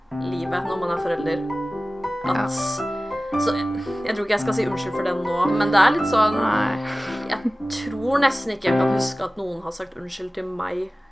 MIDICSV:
0, 0, Header, 1, 2, 480
1, 0, Start_track
1, 0, Key_signature, 0, "major"
1, 0, Tempo, 533808
1, 106, Time_signature, 4, 2, 24, 8
1, 9583, End_track
2, 0, Start_track
2, 0, Title_t, "Grand piano"
2, 0, Program_c, 0, 0
2, 101, Note_on_c, 0, 48, 74
2, 406, Note_on_c, 0, 79, 53
2, 415, Note_on_c, 0, 67, 40
2, 510, Note_off_c, 0, 48, 0
2, 565, Note_off_c, 0, 79, 0
2, 574, Note_off_c, 0, 67, 0
2, 579, Note_on_c, 0, 55, 38
2, 580, Note_on_c, 0, 64, 34
2, 586, Note_on_c, 0, 81, 64
2, 587, Note_on_c, 0, 67, 40
2, 597, Note_on_c, 0, 69, 46
2, 828, Note_off_c, 0, 81, 0
2, 844, Note_off_c, 0, 55, 0
2, 845, Note_off_c, 0, 64, 0
2, 850, Note_off_c, 0, 67, 0
2, 857, Note_off_c, 0, 69, 0
2, 870, Note_on_c, 0, 79, 70
2, 880, Note_on_c, 0, 67, 55
2, 1067, Note_on_c, 0, 50, 60
2, 1278, Note_off_c, 0, 79, 0
2, 1322, Note_off_c, 0, 67, 0
2, 1347, Note_on_c, 0, 83, 72
2, 1365, Note_on_c, 0, 71, 53
2, 1474, Note_off_c, 0, 50, 0
2, 1540, Note_on_c, 0, 55, 34
2, 1543, Note_on_c, 0, 65, 35
2, 1550, Note_on_c, 0, 67, 36
2, 1756, Note_off_c, 0, 83, 0
2, 1804, Note_off_c, 0, 71, 0
2, 1805, Note_off_c, 0, 55, 0
2, 1807, Note_off_c, 0, 65, 0
2, 1812, Note_off_c, 0, 67, 0
2, 1831, Note_on_c, 0, 83, 85
2, 1836, Note_on_c, 0, 71, 63
2, 1996, Note_off_c, 0, 83, 0
2, 2013, Note_on_c, 0, 48, 73
2, 2014, Note_off_c, 0, 71, 0
2, 2016, Note_on_c, 0, 84, 75
2, 2035, Note_on_c, 0, 72, 59
2, 2263, Note_off_c, 0, 84, 0
2, 2296, Note_off_c, 0, 72, 0
2, 2313, Note_on_c, 0, 86, 79
2, 2321, Note_on_c, 0, 74, 58
2, 2426, Note_off_c, 0, 48, 0
2, 2477, Note_off_c, 0, 86, 0
2, 2496, Note_off_c, 0, 74, 0
2, 2497, Note_on_c, 0, 55, 40
2, 2502, Note_on_c, 0, 88, 69
2, 2503, Note_on_c, 0, 64, 41
2, 2506, Note_on_c, 0, 67, 41
2, 2515, Note_on_c, 0, 76, 63
2, 2746, Note_off_c, 0, 88, 0
2, 2763, Note_off_c, 0, 55, 0
2, 2767, Note_off_c, 0, 64, 0
2, 2770, Note_off_c, 0, 67, 0
2, 2776, Note_off_c, 0, 76, 0
2, 2793, Note_on_c, 0, 84, 73
2, 2803, Note_on_c, 0, 72, 56
2, 2957, Note_off_c, 0, 84, 0
2, 2977, Note_off_c, 0, 72, 0
2, 2985, Note_on_c, 0, 43, 82
2, 2999, Note_on_c, 0, 86, 90
2, 3005, Note_on_c, 0, 74, 65
2, 3393, Note_off_c, 0, 43, 0
2, 3470, Note_on_c, 0, 59, 52
2, 3474, Note_on_c, 0, 65, 37
2, 3476, Note_on_c, 0, 67, 48
2, 3733, Note_off_c, 0, 59, 0
2, 3736, Note_off_c, 0, 65, 0
2, 3738, Note_off_c, 0, 67, 0
2, 3810, Note_off_c, 0, 86, 0
2, 3920, Note_off_c, 0, 74, 0
2, 3942, Note_on_c, 0, 48, 80
2, 4239, Note_on_c, 0, 83, 69
2, 4247, Note_on_c, 0, 71, 57
2, 4352, Note_off_c, 0, 48, 0
2, 4401, Note_off_c, 0, 83, 0
2, 4420, Note_off_c, 0, 71, 0
2, 4430, Note_on_c, 0, 60, 46
2, 4431, Note_on_c, 0, 64, 48
2, 4435, Note_on_c, 0, 84, 77
2, 4439, Note_on_c, 0, 67, 49
2, 4450, Note_on_c, 0, 72, 52
2, 4674, Note_off_c, 0, 84, 0
2, 4694, Note_off_c, 0, 60, 0
2, 4694, Note_off_c, 0, 64, 0
2, 4700, Note_off_c, 0, 67, 0
2, 4705, Note_off_c, 0, 72, 0
2, 4720, Note_on_c, 0, 83, 84
2, 4729, Note_on_c, 0, 71, 67
2, 4882, Note_off_c, 0, 83, 0
2, 4897, Note_on_c, 0, 50, 75
2, 4902, Note_off_c, 0, 71, 0
2, 4904, Note_on_c, 0, 57, 40
2, 4905, Note_on_c, 0, 62, 36
2, 4908, Note_on_c, 0, 84, 70
2, 4910, Note_on_c, 0, 66, 44
2, 4916, Note_on_c, 0, 72, 60
2, 5151, Note_off_c, 0, 84, 0
2, 5169, Note_off_c, 0, 57, 0
2, 5170, Note_off_c, 0, 62, 0
2, 5174, Note_off_c, 0, 66, 0
2, 5178, Note_off_c, 0, 72, 0
2, 5199, Note_on_c, 0, 86, 83
2, 5209, Note_on_c, 0, 74, 60
2, 5310, Note_off_c, 0, 50, 0
2, 5362, Note_off_c, 0, 86, 0
2, 5382, Note_on_c, 0, 55, 41
2, 5383, Note_off_c, 0, 74, 0
2, 5385, Note_on_c, 0, 88, 80
2, 5386, Note_on_c, 0, 43, 65
2, 5388, Note_on_c, 0, 59, 40
2, 5394, Note_on_c, 0, 65, 37
2, 5395, Note_on_c, 0, 76, 52
2, 5630, Note_off_c, 0, 88, 0
2, 5648, Note_off_c, 0, 55, 0
2, 5652, Note_off_c, 0, 59, 0
2, 5657, Note_off_c, 0, 65, 0
2, 5658, Note_off_c, 0, 76, 0
2, 5684, Note_on_c, 0, 86, 78
2, 5692, Note_on_c, 0, 74, 67
2, 5795, Note_off_c, 0, 43, 0
2, 5845, Note_off_c, 0, 86, 0
2, 5865, Note_off_c, 0, 74, 0
2, 5866, Note_on_c, 0, 48, 70
2, 5868, Note_on_c, 0, 84, 65
2, 5876, Note_on_c, 0, 72, 49
2, 6276, Note_off_c, 0, 48, 0
2, 6345, Note_on_c, 0, 55, 37
2, 6351, Note_on_c, 0, 60, 32
2, 6356, Note_on_c, 0, 64, 42
2, 6611, Note_off_c, 0, 55, 0
2, 6615, Note_off_c, 0, 60, 0
2, 6618, Note_off_c, 0, 64, 0
2, 6832, Note_on_c, 0, 43, 52
2, 7094, Note_off_c, 0, 84, 0
2, 7240, Note_off_c, 0, 43, 0
2, 7278, Note_off_c, 0, 72, 0
2, 7312, Note_on_c, 0, 55, 31
2, 7314, Note_on_c, 0, 60, 33
2, 7315, Note_on_c, 0, 64, 40
2, 7576, Note_off_c, 0, 55, 0
2, 7577, Note_off_c, 0, 60, 0
2, 7578, Note_off_c, 0, 64, 0
2, 7788, Note_on_c, 0, 55, 70
2, 7790, Note_on_c, 0, 48, 102
2, 7792, Note_on_c, 0, 64, 74
2, 7795, Note_on_c, 0, 67, 89
2, 7796, Note_on_c, 0, 72, 87
2, 7799, Note_on_c, 0, 76, 70
2, 8091, Note_off_c, 0, 55, 0
2, 8092, Note_off_c, 0, 48, 0
2, 8093, Note_off_c, 0, 64, 0
2, 8095, Note_off_c, 0, 67, 0
2, 8095, Note_off_c, 0, 72, 0
2, 8097, Note_off_c, 0, 76, 0
2, 9583, End_track
0, 0, End_of_file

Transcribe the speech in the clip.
livet når man er forelder. At Ja. Så jeg tror ikke jeg skal si unnskyld for det nå, men det er litt sånn Nei. Jeg tror nesten ikke jeg kan huske at noen har sagt unnskyld til meg